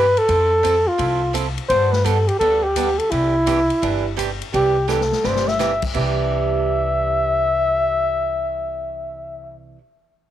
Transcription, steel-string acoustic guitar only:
0.28 F3 C4 E4 A4
0.63 F3 C4 E4 A4
0.98 F3 C4 E4 A4
1.33 F3 C4 E4 A4
1.70 G3 B3 D4 A4
2.04 G3 B3 D4 A4
2.41 G3 B3 D4 A4
2.76 G3 B3 D4 A4
3.12 C3 E3 D4 G4
3.46 C3 E3 D4 G4
3.82 C3 E3 D4 G4
4.17 C3 E3 D4 G4
4.53 C3 E3 D4 G4
4.88 C3 E3 D4 G4
5.24 C3 E3 D4 G4
5.59 C3 E3 D4 G4
5.94 C3 E3 D4 G4

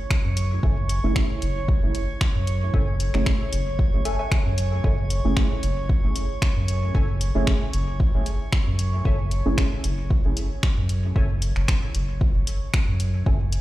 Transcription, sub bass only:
0.24 F#2
0.63 F#1
1.04 F#1
1.42 F#1
1.83 F#1
2.35 F#2
2.74 F#1
3.14 F#1
3.53 F#1
3.93 F#1
4.46 F#2
4.84 F#1
5.24 F#1
5.63 F#1
6.03 F#1
6.56 F#2
6.95 F#1
7.35 F#1
7.74 F#1
8.14 F#1
8.67 F#2
9.05 F#1
9.46 F#1
9.84 F#1
10.25 F#1
10.77 F#2
11.16 F#1
11.56 F#1
11.95 F#1
12.35 F#1
12.88 F#2
13.26 F#1

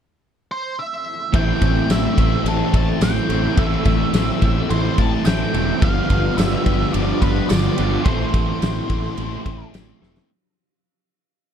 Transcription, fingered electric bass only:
1.34 A1
1.62 A1
1.89 A1
2.18 A1
2.44 A1
2.74 A1
3.01 A1
3.29 A1
3.58 A1
3.86 A1
4.13 A1
4.42 A1
4.70 A1
4.98 A1
5.26 A1
5.54 E1
5.82 G1
6.10 G1
6.38 G1
6.66 G1
6.94 G1
7.22 G1
7.51 G1
7.79 G1
8.06 A1
8.34 A1
8.62 A1
8.90 A1
9.18 A1
9.46 A1
9.75 A1
10.02 E1

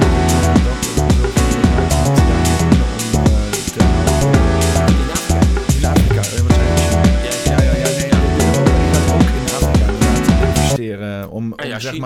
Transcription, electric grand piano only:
0.01 D3 A3 B3 C#4 F#4
1.36 D3 A3 B3 C#4 F#4
2.17 E3 G3 B3 D4 F#4
3.80 E3 G3 B3 D4 F#4
4.33 E3 A3 B3 C#4 G4
6.50 E3 A3 D4 F#4
8.12 D3 A3 B3 C#4 F#4
8.66 D3 A3 B3 C#4 F#4
10.01 D3 A3 B3 C#4 F#4

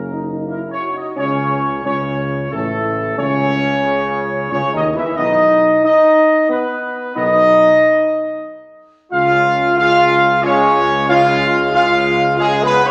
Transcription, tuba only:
Already playing: F#1
1.18 C#2
1.85 C#2
2.52 A1
3.18 C#2
4.52 C#2
4.74 D#2
4.96 E2
5.18 B1
7.17 B1
9.13 C#2

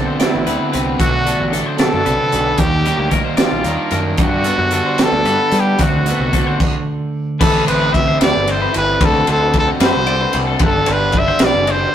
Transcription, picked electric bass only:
0.35 A1
0.47 D2
0.75 C2
1.00 B1
1.40 A1
1.94 F#2
2.06 B1
2.34 B1
2.59 D#2
2.99 D2
3.52 A#1
3.64 D#2
3.92 F#2
4.18 G2
4.58 F#2
5.12 D2
5.25 G2
5.52 G3
5.80 D2
6.19 C2
7.41 A1
7.68 A1
8.21 D2
8.35 G1
8.76 G1
9.01 D2
9.28 D2
9.80 F#2
9.94 C2
10.34 C2
10.60 G1
10.88 G1
11.41 B1
11.54 F#1

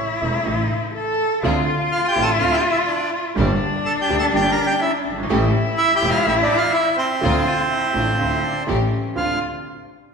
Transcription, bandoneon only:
1.92 F4 F5
2.08 G4 G5
2.22 A4 A5
2.39 F4 F5
2.54 G4 G5
2.70 E4 E5
2.86 D4 D5
3.85 A4 A5
4.01 G4 G5
4.19 A4 A5
4.35 G4 G5
4.51 A#4 A#5
4.66 G4 G5
4.81 E4 E5
5.77 E4 E5
5.95 G4 G5
6.09 F4 F5
6.27 E4 E5
6.42 D4 D5
6.57 F4 F5
6.71 E4 E5
6.96 C4 C5
9.17 F5

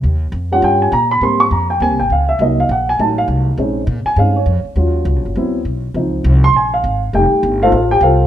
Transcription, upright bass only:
0.03 D#2
0.32 F2
0.62 G2
0.92 A#2
1.21 G#2
1.51 F2
1.80 D#2
1.91 C2
2.00 G#1
2.10 C#2
2.39 C2
2.69 A#1
2.99 A1
3.28 C2
3.57 A#1
3.87 A#2
4.05 muted upright bass stroke
4.16 G2
4.46 F2
4.65 muted upright bass stroke
4.76 D#2
5.05 C#2
5.16 A#1
5.26 F#1
5.35 D2
5.65 B1
5.94 C#2
6.24 C2
6.53 A#1
6.84 G#1
7.13 F1
7.32 muted upright bass stroke
7.43 G1
7.72 A1
8.01 C2

